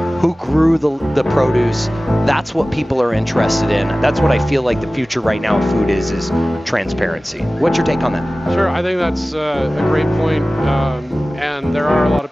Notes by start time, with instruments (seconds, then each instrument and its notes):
Already playing: grand piano F2 F3 A3 C4 A4, double bass F2
0.47 double bass C2, grand piano C2 C3 F3 A3 C4 A4
1.00 grand piano D2 D3 F#3 A3 D4 A4, double bass D2
1.24 grand piano A1 A2 F#3 A3 D4, double bass A1
1.28 grand piano A4
2.06 double bass A1, grand piano A1 A2 E3 A3 C4 A4
2.59 double bass E1, grand piano E1 E2 E3 A3 C4 A4
3.11 double bass A1, grand piano A1 A2 F3 A3 C4 A4
3.35 grand piano A1 A2 F3 A3 C4, double bass A1
3.39 grand piano A4
4.16 grand piano D2 D3 F3 A3 D4 A4, double bass D2
4.70 grand piano A1 A2 F3 A3 D4 A4, double bass A1
5.23 grand piano E2 E3 G#3 B3 G#4, double bass E2
5.48 grand piano B1 B2 E3 G#3 B3, double bass B1
5.52 grand piano G#4
6.30 grand piano E2 E3 G#3 B3 G#4, double bass E2
6.84 double bass B1, grand piano B1 B2 E3 G#3 B3 G#4
7.39 double bass A1, grand piano A1 A2 E3 A3 C4 A4
7.65 double bass E1, grand piano E1 E2 E3 A3 C4 A4
8.46 grand piano F2 F3 A3 C4 A4, double bass F2
9.00 grand piano C2 C3 F3 A3 C4 A4, double bass C2
9.54 grand piano D2 D3 F#3 A3 F#4, double bass D2
9.78 grand piano A1 A2 D3 F#3 A3 F#4, double bass A1
10.57 grand piano D2 D3 F3 B3 F4, double bass D2
11.10 grand piano D2 D3 F3 B3 F4, double bass D2
11.63 grand piano E2 E3 G#3 B3 G#4, double bass E2
11.87 grand piano B1 B2 E3 G#3 B3 G#4, double bass B1